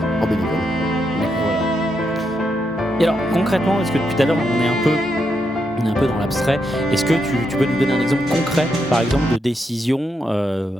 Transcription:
Already playing: A1 E2 E3 A3 C4 E4 A4 C5
0.02 A3 E4 C5
0.42 A3 C4 E4 G4
0.80 A3 E4 C5
1.20 A3 E4 D5
1.25 E4
1.60 A3 E4 C5
1.99 A3 E4 C5
2.39 A3 E4 C5
2.78 A1 A2 F3 A3 D4 F4 D5
3.18 A3 F4 D5
3.43 B3
3.57 A3 F4 D5
3.62 C4
3.99 A3 F4 D5
4.22 D4
4.37 A3 F4 D5
4.77 A3 F4 A4
5.17 A3 F4 D5
5.55 A3 F4 F5
5.95 G1 D2 C3 G3 C4 G4 D5
6.35 C4 G4 C5
6.73 C4 D4 G4 E5
7.12 C4 G4 F5
7.34 C4
7.52 C4 D4 G4 D5
7.91 C4 G4 B4
8.30 C4 G4 D5, snare
8.53 snare
8.70 C4 G4 D5, snare
8.93 snare
9.10 A2 C3 E3 A3 C4 E4 A4 C5, kick, crash

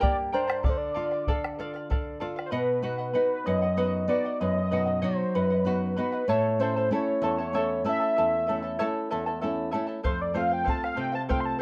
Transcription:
Already playing: G2
0.00 A#3 G4 A#4 D5 G5 A#5, bombo rim, bombo low
0.32 D4 A#4 C5 D5 G5 A#5
0.47 A#4 D5 A#5, bombo rim
0.63 D3 A4 D5 F5, bombo rim, bombo low
0.69 C5
0.77 D5
0.94 F4 A4 D5 F5
1.11 D5 F5, bombo rim
1.27 A4 D5 F5, bombo low
1.44 bombo rim
1.59 F4 A4 D5 F5
1.74 D5 F5, bombo rim
1.90 D4 A4 D5 F5, bombo rim, bombo low
2.20 F4 A4 D5 F5
2.36 D5 F5, bombo rim
2.46 C5
2.51 B2 B4 D#5 F#5
2.82 B3 D#4 F#4 B4 D#5 F#5
2.98 D#5 F#5
3.13 B3 D#4 F#4 B4 D#5 F#5
3.46 F#2 B4 D#5 F#5
3.62 D#5 F#5
3.77 B3 D#4 F#4 B4 D#5 F#5
4.08 B3 D#4 F#4 B4 D5 D#5 F#5
4.25 D#5 F#5
4.40 F#2 B4 D#5 F#5
4.71 B2 D#4 F#4 B4 D#5 F#5
4.86 D#5 F#5
5.02 F#3 D#4 F#4 C5 D#5 F#5
5.35 F#2 B4 D#5 F#5
5.50 D#5 F#5
5.65 B3 D#4 F#4 B4 D#5 F#5
5.97 B3 D#4 F#4 B4 D#5 F#5
6.12 D#5 F#5
6.28 A2 E4 A4 C#5 E5 A5
6.59 A3 C#4 E4 A4 C5 E5 A5
6.76 E4 A4 A5
6.91 A3 C#4 E4 A4 C#5 E5 A5
7.22 E2 E4 A4 C#5 E5 A5
7.38 E4 A4 A5
7.53 A3 C#4 E4 A4 C#5 E5 A5
7.84 A3 C#4 E4 A4 E5 A5
7.89 E5
8.00 E4 A4 A5
8.17 E2 E4 A4 E5 A5
8.47 A3 C#4 E4 A4 E5 A5
8.62 E4 A4 A5
8.79 A3 C#4 E4 A4 C#5 E5 A5
9.11 E2 E4 A4 E5 A5
9.26 E4 A4 A5
9.41 A3 C#4 E4 A4 E5 A5
9.71 A3 C#4 E4 A4 E5 A5
9.87 E4 A4 A5
10.03 F2 A4 C5 F5, bombo low
10.21 D5
10.34 A3 C4 F4 A4 C5 F5, bombo rim
10.50 C5 F5 G5
10.64 A3 C4 A4 C5 F5, bombo low
10.68 F4 A5
10.84 F5, bombo rim
10.96 C3 A4 C5 F5
11.00 G5
11.12 C5 F5 A5
11.29 A3 C4 F4 A4 C5 F5 G5, bombo rim, bombo low
11.40 C6
11.45 A5

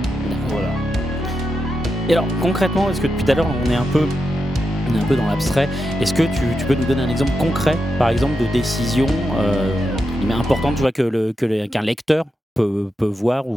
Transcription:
0.04 C#1 C#2 G#2 C#3, kick, ride
0.49 E5, ride
0.76 C#5
0.94 D#1 D#2 A#2 D#3, kick, ride
1.20 F#4
1.39 ride
1.65 F#4
1.84 A1 A2 E3 A3, kick, snare, ride
2.30 ride
2.55 F#4
2.75 C#1 C#2 G#2 C#3, snare
3.01 G#4
3.21 F#4, mid tom
3.43 floor tom
3.65 F#1 F#2 C#3 F#3, kick, crash
4.10 ride
4.55 G#1 G#2 D#3 G#3, kick, ride
5.01 G#4, ride
5.27 B4
5.46 F#1 F#2 C#3 F#3 C#5, kick, snare, ride
5.72 E5
5.91 ride
6.36 E1 E2 B2 E3, kick, ride
6.66 C#5
6.82 ride
7.07 E5
7.27 F#1 F#2 C#3 F#3, kick, ride
7.53 C#5
7.73 ride
8.18 G#1 G#2 D#3 G#3 D#5, kick, ride
8.63 ride
9.08 F#1 F#2 C#3 F#3, kick, snare, ride
9.53 ride
9.77 snare
9.98 E1 E2 B2 E3, kick, ride
10.44 B5, ride
10.69 G#5

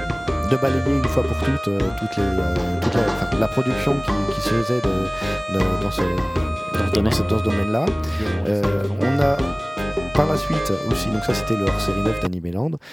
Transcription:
Already playing: G#1 F5
0.10 kick, cross-stick, closed hi-hat
0.27 D#2 D#3 D5, kick, closed hi-hat, high bongo
0.48 closed hi-hat
0.65 F2 F3 D4 G4 A#4, closed hi-hat
0.86 D2 D3, closed hi-hat, high bongo
1.03 D#2 D#3 D#5, kick, cross-stick, closed hi-hat
1.24 closed hi-hat, high bongo
1.42 D4 G4 A#4, closed hi-hat, high bongo, low bongo
1.80 A#1 A#2 F5, kick, closed hi-hat, high bongo
2.01 closed hi-hat
2.17 C2 C3 D4 G#4 A#4, closed hi-hat
2.38 D2 D3, muted clean electric guitar stroke, high bongo
2.55 F2 F3, kick, snare
2.77 high bongo
2.82 snare
2.93 G1 G2 D4 G#4 A#4 F5, snare, low bongo
3.07 snare
3.31 F1 F2 D#5, kick, closed hi-hat, high bongo
3.52 closed hi-hat
3.69 G1 G2 D#4 G#4 C5, closed hi-hat
3.89 F1 F2, high bongo
4.07 G1 G2 D5, kick, cross-stick, closed hi-hat
4.28 closed hi-hat, high bongo
4.45 D#4 G#4 C5, closed hi-hat, low bongo
4.65 closed hi-hat
4.84 F1 F2 D#5, kick, closed hi-hat, high bongo
5.05 closed hi-hat
5.21 G1 G2 D#4 G#4 C5, closed hi-hat
5.59 G#1 G#2, kick, cross-stick, closed hi-hat
5.81 closed hi-hat, high bongo
5.97 D#4 G#4 C5, cross-stick, closed hi-hat, low bongo
6.18 kick, cross-stick
6.36 D#2 D#3 D#5, kick, closed hi-hat, high bongo
6.56 closed hi-hat
6.73 F2 F3 D4 G4 A#4, closed hi-hat
6.93 D#2 D#3, closed hi-hat, high bongo
7.11 F2 F3 D#5, kick, cross-stick, closed hi-hat
7.31 closed hi-hat, high bongo
7.49 D4 G4 A#4, closed hi-hat, low bongo
7.87 D#2 D#3, kick, closed hi-hat, high bongo
8.08 closed hi-hat
8.25 F2 F3 D4 G4 A#4, closed hi-hat
8.45 closed hi-hat
8.63 G2 G3, kick, cross-stick, closed hi-hat
8.84 closed hi-hat, high bongo
9.01 D4 G4 A#4 F5, closed hi-hat, low bongo
9.21 D4 G4 A#4, kick, cross-stick, closed hi-hat
9.39 F1 F2 D#5, kick, closed hi-hat, high bongo
9.59 closed hi-hat
9.77 G1 G2 D#4 G#4 C5, closed hi-hat
9.97 F1 F2, high bongo
10.15 G1 G2 D5, kick, cross-stick, closed hi-hat
10.35 closed hi-hat, high bongo
10.53 D#4 G#4 C5, closed hi-hat, low bongo
10.72 closed hi-hat
10.91 F1 F2 D#5, kick, closed hi-hat, high bongo
11.12 F5, closed hi-hat
11.28 G1 G2 D#4 G#4 C5 D#5, closed hi-hat
11.67 G#1 G#2, kick, cross-stick, closed hi-hat
11.88 closed hi-hat, high bongo
12.04 D#4 G#4 C5, closed hi-hat, low bongo

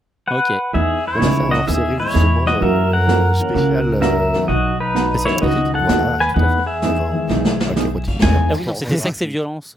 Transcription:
0.28 B4 F#5
0.73 E2 E3 B3 D#4 G#4 E5, brush sweep, kick
1.07 E4 C#5
1.19 C#2 E3 G#3 B3 D#4 G#4, snare, hi-hat pedal
1.51 F#4 D#5, snare
1.67 D#2 E3 B3 D#4 G#4 E5, brush sweep, kick
1.99 E3 G#3 B3 E4 C#5 D#5
2.14 E2 E3 B3 D#4 G#4, snare, hi-hat pedal
2.45 E3 F#3 A#3 E4 F#4 D#5, snare
2.61 F#2 C#3 E3 A#3 C#4 F#4 A#4 E5, brush sweep, kick
2.93 A#4 F#5
3.07 C#3 E3 A#3 C#4 F#4, snare, hi-hat pedal
3.39 E3 F#3 A#3 C#4
3.54 C#2 C#3 E3 A#3 C#4 F#4, brush sweep, kick
4.00 C#3 E3 A#3 C#4 F#4 A#4 E5, snare, hi-hat pedal
4.34 D#3 F#3 B3 F#4, snare
4.47 B1 B2 F#3 B3 D#4 F#4 D#5, brush sweep, kick
4.80 D#4 B4
4.95 B2 F#3 B3 D#4 F#4, snare, hi-hat pedal
5.25 D#3 F#3 B3 D#4 E4 C#5, snare
5.42 C#2 B2 F#3 B3 D#4 F#4 D#5, brush sweep, kick
5.74 A4 F#5
5.89 D#2 B2 F#3 B3 D#4 F#4, snare, hi-hat pedal
6.20 B4 G#5, snare
6.34 E2 E3 B3 D#4 G#4 B4 F#5, brush sweep, kick
6.66 G#4 E5
6.82 E3 B3 D#4 G#4, snare, hi-hat pedal
7.13 D#3 E3 G#3 B3
7.29 B1 E3 B3 D#4 G#4, snare
7.45 snare
7.60 snare
7.76 E3 B3 D#4 G#4, snare, hi-hat pedal
8.08 kick, crash
8.22 E2 E3 G#3 B3 D#4 G#4 G#5, kick, snare, ride bell

